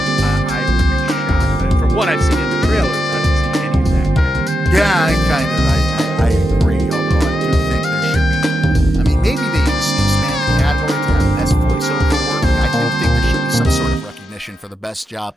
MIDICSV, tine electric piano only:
0, 0, Header, 1, 2, 480
1, 0, Start_track
1, 0, Tempo, 612245
1, 1342, Time_signature, 4, 2, 24, 8
1, 11546, End_track
2, 0, Start_track
2, 0, Title_t, "Tine electric piano"
2, 0, Program_c, 0, 4
2, 0, Control_c, 0, 64, 127
2, 0, Note_on_c, 0, 50, 79
2, 0, Note_on_c, 0, 55, 72
2, 0, Note_on_c, 0, 58, 65
2, 0, Note_on_c, 0, 60, 65
2, 0, Note_on_c, 0, 65, 87
2, 47, Note_off_c, 0, 50, 0
2, 47, Note_on_c, 0, 50, 78
2, 48, Note_off_c, 0, 55, 0
2, 48, Note_on_c, 0, 55, 67
2, 51, Note_off_c, 0, 58, 0
2, 51, Note_on_c, 0, 58, 65
2, 54, Note_off_c, 0, 60, 0
2, 54, Note_on_c, 0, 60, 68
2, 55, Note_on_c, 0, 67, 78
2, 482, Note_off_c, 0, 50, 0
2, 483, Note_off_c, 0, 55, 0
2, 485, Note_off_c, 0, 58, 0
2, 486, Note_off_c, 0, 60, 0
2, 487, Note_off_c, 0, 67, 0
2, 525, Note_on_c, 0, 50, 78
2, 529, Note_on_c, 0, 55, 76
2, 531, Note_on_c, 0, 58, 75
2, 533, Note_on_c, 0, 60, 81
2, 536, Note_off_c, 0, 65, 0
2, 536, Note_on_c, 0, 65, 93
2, 962, Note_off_c, 0, 50, 0
2, 963, Note_off_c, 0, 55, 0
2, 964, Note_off_c, 0, 58, 0
2, 966, Note_off_c, 0, 60, 0
2, 967, Note_off_c, 0, 65, 0
2, 1007, Note_on_c, 0, 50, 80
2, 1009, Note_on_c, 0, 55, 77
2, 1012, Note_on_c, 0, 58, 66
2, 1014, Note_on_c, 0, 60, 76
2, 1016, Note_on_c, 0, 65, 88
2, 1442, Note_off_c, 0, 50, 0
2, 1443, Note_off_c, 0, 55, 0
2, 1445, Note_off_c, 0, 58, 0
2, 1446, Note_off_c, 0, 60, 0
2, 1447, Note_off_c, 0, 65, 0
2, 1487, Note_on_c, 0, 50, 70
2, 1490, Note_on_c, 0, 55, 68
2, 1492, Note_on_c, 0, 58, 68
2, 1494, Note_on_c, 0, 60, 67
2, 1496, Note_on_c, 0, 65, 87
2, 1923, Note_off_c, 0, 50, 0
2, 1924, Note_off_c, 0, 55, 0
2, 1925, Note_off_c, 0, 58, 0
2, 1926, Note_off_c, 0, 60, 0
2, 1927, Note_off_c, 0, 65, 0
2, 1966, Note_on_c, 0, 50, 73
2, 1968, Note_on_c, 0, 55, 65
2, 1971, Note_on_c, 0, 58, 67
2, 1973, Note_on_c, 0, 60, 64
2, 1975, Note_on_c, 0, 65, 82
2, 2402, Note_off_c, 0, 50, 0
2, 2403, Note_off_c, 0, 55, 0
2, 2404, Note_off_c, 0, 58, 0
2, 2406, Note_off_c, 0, 60, 0
2, 2407, Note_off_c, 0, 65, 0
2, 2446, Note_on_c, 0, 50, 78
2, 2447, Note_on_c, 0, 55, 75
2, 2450, Note_on_c, 0, 58, 74
2, 2452, Note_on_c, 0, 60, 80
2, 2455, Note_on_c, 0, 65, 92
2, 2882, Note_off_c, 0, 50, 0
2, 2883, Note_off_c, 0, 55, 0
2, 2884, Note_off_c, 0, 58, 0
2, 2885, Note_off_c, 0, 60, 0
2, 2886, Note_off_c, 0, 65, 0
2, 2926, Note_on_c, 0, 50, 95
2, 2929, Note_on_c, 0, 55, 82
2, 2931, Note_on_c, 0, 58, 79
2, 2933, Note_on_c, 0, 60, 88
2, 2935, Note_on_c, 0, 65, 105
2, 3260, Note_off_c, 0, 50, 0
2, 3261, Note_off_c, 0, 55, 0
2, 3262, Note_off_c, 0, 58, 0
2, 3263, Note_off_c, 0, 60, 0
2, 3264, Note_off_c, 0, 65, 0
2, 3273, Control_c, 0, 64, 0
2, 3405, Note_on_c, 0, 50, 65
2, 3408, Note_on_c, 0, 55, 67
2, 3410, Note_on_c, 0, 58, 67
2, 3413, Note_on_c, 0, 60, 66
2, 3414, Note_on_c, 0, 67, 83
2, 3422, Control_c, 0, 64, 127
2, 3447, Note_off_c, 0, 50, 0
2, 3456, Note_on_c, 0, 51, 76
2, 3843, Note_off_c, 0, 55, 0
2, 3844, Note_off_c, 0, 58, 0
2, 3845, Note_off_c, 0, 60, 0
2, 3846, Note_off_c, 0, 67, 0
2, 3867, Note_off_c, 0, 51, 0
2, 3887, Note_on_c, 0, 51, 68
2, 3888, Note_on_c, 0, 55, 68
2, 3891, Note_on_c, 0, 58, 66
2, 3894, Note_on_c, 0, 60, 68
2, 3896, Note_on_c, 0, 69, 81
2, 4322, Note_off_c, 0, 51, 0
2, 4323, Note_off_c, 0, 55, 0
2, 4325, Note_off_c, 0, 58, 0
2, 4326, Note_off_c, 0, 60, 0
2, 4327, Note_off_c, 0, 69, 0
2, 4367, Note_on_c, 0, 51, 86
2, 4368, Note_on_c, 0, 55, 77
2, 4371, Note_on_c, 0, 58, 75
2, 4373, Note_on_c, 0, 60, 80
2, 4375, Note_on_c, 0, 65, 87
2, 4802, Note_off_c, 0, 51, 0
2, 4803, Note_off_c, 0, 55, 0
2, 4804, Note_off_c, 0, 58, 0
2, 4806, Note_off_c, 0, 60, 0
2, 4807, Note_off_c, 0, 65, 0
2, 4845, Note_on_c, 0, 51, 95
2, 4848, Note_on_c, 0, 55, 87
2, 4850, Note_on_c, 0, 58, 83
2, 4853, Note_on_c, 0, 60, 87
2, 4854, Note_on_c, 0, 69, 94
2, 5281, Note_off_c, 0, 51, 0
2, 5283, Note_off_c, 0, 55, 0
2, 5284, Note_off_c, 0, 58, 0
2, 5285, Note_off_c, 0, 60, 0
2, 5286, Note_off_c, 0, 69, 0
2, 5325, Note_on_c, 0, 51, 75
2, 5328, Note_on_c, 0, 55, 69
2, 5330, Note_on_c, 0, 58, 64
2, 5333, Note_on_c, 0, 60, 68
2, 5335, Note_on_c, 0, 65, 66
2, 5372, Note_off_c, 0, 65, 0
2, 5386, Note_on_c, 0, 67, 82
2, 5762, Note_off_c, 0, 51, 0
2, 5763, Note_off_c, 0, 55, 0
2, 5764, Note_off_c, 0, 58, 0
2, 5765, Note_off_c, 0, 60, 0
2, 5792, Note_off_c, 0, 67, 0
2, 5805, Note_on_c, 0, 51, 73
2, 5808, Note_on_c, 0, 55, 72
2, 5811, Note_on_c, 0, 58, 65
2, 5813, Note_on_c, 0, 60, 67
2, 5816, Note_on_c, 0, 67, 76
2, 6242, Note_off_c, 0, 51, 0
2, 6243, Note_off_c, 0, 55, 0
2, 6244, Note_off_c, 0, 58, 0
2, 6245, Note_off_c, 0, 60, 0
2, 6247, Note_off_c, 0, 67, 0
2, 6286, Note_on_c, 0, 51, 83
2, 6287, Note_on_c, 0, 55, 75
2, 6290, Note_on_c, 0, 58, 74
2, 6292, Note_on_c, 0, 60, 79
2, 6295, Note_on_c, 0, 70, 89
2, 6722, Note_off_c, 0, 51, 0
2, 6723, Note_off_c, 0, 55, 0
2, 6724, Note_off_c, 0, 58, 0
2, 6725, Note_off_c, 0, 60, 0
2, 6726, Note_off_c, 0, 70, 0
2, 6765, Note_on_c, 0, 51, 81
2, 6768, Note_on_c, 0, 55, 73
2, 6769, Note_on_c, 0, 58, 69
2, 6772, Note_on_c, 0, 60, 72
2, 6775, Note_on_c, 0, 62, 69
2, 6811, Note_off_c, 0, 62, 0
2, 6825, Note_on_c, 0, 63, 84
2, 7099, Note_off_c, 0, 51, 0
2, 7100, Note_off_c, 0, 55, 0
2, 7101, Note_off_c, 0, 58, 0
2, 7102, Note_off_c, 0, 60, 0
2, 7110, Control_c, 0, 64, 0
2, 7129, Note_off_c, 0, 63, 0
2, 7248, Note_on_c, 0, 50, 77
2, 7250, Note_on_c, 0, 55, 71
2, 7253, Note_on_c, 0, 58, 68
2, 7255, Note_on_c, 0, 60, 69
2, 7257, Note_on_c, 0, 65, 85
2, 7263, Control_c, 0, 64, 127
2, 7683, Note_off_c, 0, 50, 0
2, 7684, Note_off_c, 0, 55, 0
2, 7686, Note_off_c, 0, 58, 0
2, 7686, Note_off_c, 0, 60, 0
2, 7687, Note_off_c, 0, 65, 0
2, 7728, Note_on_c, 0, 50, 71
2, 7730, Note_on_c, 0, 55, 64
2, 7732, Note_on_c, 0, 58, 70
2, 7735, Note_on_c, 0, 60, 67
2, 7737, Note_on_c, 0, 62, 83
2, 8163, Note_off_c, 0, 50, 0
2, 8164, Note_off_c, 0, 55, 0
2, 8165, Note_off_c, 0, 58, 0
2, 8166, Note_off_c, 0, 60, 0
2, 8168, Note_off_c, 0, 62, 0
2, 8208, Note_on_c, 0, 50, 83
2, 8211, Note_on_c, 0, 55, 73
2, 8213, Note_on_c, 0, 58, 80
2, 8215, Note_on_c, 0, 60, 71
2, 8217, Note_on_c, 0, 62, 98
2, 8643, Note_off_c, 0, 50, 0
2, 8644, Note_off_c, 0, 55, 0
2, 8645, Note_off_c, 0, 58, 0
2, 8647, Note_off_c, 0, 60, 0
2, 8648, Note_off_c, 0, 62, 0
2, 8688, Note_on_c, 0, 50, 80
2, 8690, Note_on_c, 0, 55, 67
2, 8693, Note_on_c, 0, 58, 68
2, 8695, Note_on_c, 0, 60, 70
2, 8697, Note_on_c, 0, 62, 90
2, 9123, Note_off_c, 0, 50, 0
2, 9124, Note_off_c, 0, 55, 0
2, 9126, Note_off_c, 0, 58, 0
2, 9127, Note_off_c, 0, 60, 0
2, 9127, Note_off_c, 0, 62, 0
2, 9168, Note_on_c, 0, 50, 76
2, 9170, Note_on_c, 0, 55, 68
2, 9172, Note_on_c, 0, 58, 72
2, 9175, Note_on_c, 0, 60, 72
2, 9177, Note_on_c, 0, 67, 81
2, 9603, Note_off_c, 0, 50, 0
2, 9604, Note_off_c, 0, 55, 0
2, 9605, Note_off_c, 0, 58, 0
2, 9606, Note_off_c, 0, 60, 0
2, 9608, Note_off_c, 0, 67, 0
2, 9647, Note_on_c, 0, 50, 71
2, 9650, Note_on_c, 0, 55, 62
2, 9652, Note_on_c, 0, 58, 64
2, 9655, Note_on_c, 0, 60, 66
2, 9658, Note_on_c, 0, 65, 85
2, 10083, Note_off_c, 0, 50, 0
2, 10084, Note_off_c, 0, 55, 0
2, 10085, Note_off_c, 0, 58, 0
2, 10087, Note_off_c, 0, 60, 0
2, 10088, Note_off_c, 0, 65, 0
2, 10129, Note_on_c, 0, 50, 81
2, 10130, Note_on_c, 0, 55, 72
2, 10132, Note_on_c, 0, 58, 73
2, 10136, Note_on_c, 0, 60, 73
2, 10137, Note_on_c, 0, 65, 89
2, 10563, Note_off_c, 0, 50, 0
2, 10564, Note_off_c, 0, 55, 0
2, 10565, Note_off_c, 0, 58, 0
2, 10567, Note_off_c, 0, 60, 0
2, 10568, Note_off_c, 0, 65, 0
2, 10607, Note_on_c, 0, 50, 85
2, 10609, Note_on_c, 0, 55, 79
2, 10611, Note_on_c, 0, 58, 82
2, 10614, Note_on_c, 0, 60, 91
2, 10616, Note_on_c, 0, 62, 102
2, 10692, Note_off_c, 0, 60, 0
2, 10693, Note_off_c, 0, 58, 0
2, 10700, Note_off_c, 0, 50, 0
2, 10701, Note_off_c, 0, 55, 0
2, 10702, Note_on_c, 0, 51, 83
2, 10702, Note_on_c, 0, 58, 80
2, 10702, Note_on_c, 0, 60, 80
2, 10702, Note_on_c, 0, 67, 98
2, 10705, Note_off_c, 0, 62, 0
2, 10712, Control_c, 0, 64, 0
2, 10804, Control_c, 0, 64, 127
2, 10925, Note_off_c, 0, 51, 0
2, 10925, Note_off_c, 0, 58, 0
2, 10925, Note_off_c, 0, 60, 0
2, 10925, Note_off_c, 0, 67, 0
2, 10952, Control_c, 0, 64, 0
2, 11546, End_track
0, 0, End_of_file